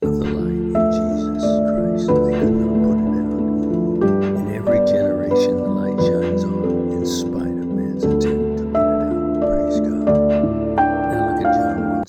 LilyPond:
<<
  \new Staff \with { instrumentName = "Felt piano" } { \time 3/4 \key d \dorian \tempo 4 = 90 a'4 e''4 d''4 | b'8 a'2 r8 | g'4 d''4 b'4 | b'4 a'4 r4 |
a'4 e''4 d''4 | d''4 g''4 f''4 | }
  \new Staff \with { instrumentName = "Felt piano" } { \time 3/4 \key d \dorian d,8 f8 a8 d'8 a8 f8 | d,8 a,8 a8 d'8 a8 f8 | g,8 g8 b8 d'8 b8 g8 | f,8 g8 c'8 f'8 c'8 g8 |
d,8 a8 d'8 f'8 d'8 a8 | d,8 a,8 d'8 f'8 d'8 a8 | }
>>